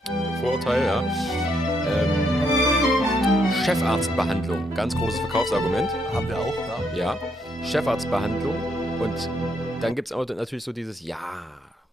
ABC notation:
X:1
M:6/8
L:1/16
Q:3/8=96
K:Em
V:1 name="Violin section"
g4 b2 a2 g4 | f2 e4 d6 | d'4 c'2 a2 g2 f2 | e6 z6 |
a4 b2 a2 g4 | f2 e4 ^d6 | e12- | e12 |]
V:2 name="Violin section"
g4 b2 a2 g4 | f2 e4 d6 | d'4 c'2 a2 g2 f2 | e6 z6 |
z2 [CA]2 [CA]2 z2 [CA]2 [CA]2 | z2 [B,A]2 [B,A]2 z2 [B,A]2 [B,A]2 | [GB]12- | [GB]12 |]
V:3 name="Viola section"
[G,B]2 [B,G]2 [G,B]2 [B,G]2 [G,B]2 [B,G]2 | [DB]2 [B,d]2 [DB]2 [B,d]2 [DB]2 [B,d]2 | [CA]2 [Ec]2 [CA]2 [B,F]2 [^DA]2 [B,F]2 | [B,G]2 [EB]2 [B,G]2 G2 F2 E2 |
A12- | A6 B3 z3 | [B,E]12- | [B,E]12 |]
V:4 name="Cello section" clef=bass
G,4 B,2 A,2 G,4 | F,2 E,4 D,6 | D4 C2 A,2 G,2 F,2 | E,6 z6 |
E,,6 E,,6 | E,,6 E,,6 | E,,12- | E,,12 |]
V:5 name="Double bass section" clef=bass
E,,6 E,,6 | E,,6 E,,6 | C,,6 B,,,6 | E,,6 E,,6 |
E,,,6 E,,,6 | E,,,6 E,,,6 | E,,,12- | E,,,12 |]